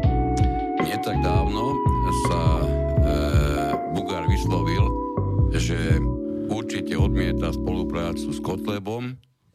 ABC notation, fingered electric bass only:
X:1
M:4/4
L:1/16
Q:"Swing 16ths" 1/4=82
K:C#phr
V:1 name="Fingered electric bass" clef=bass
B,,,3 z3 C,,2 z2 B,,,2 B,,,2 C,,2 | D,,2 D,, z4 z A,,,2 z2 =G,,,2 ^A,,,2 | B,,,2 z4 B,,,8- B,,,2 |]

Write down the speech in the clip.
Nie tak dávno sa e, Bugár vyslovil, že určite odmieta spoluprácu s Kotlebom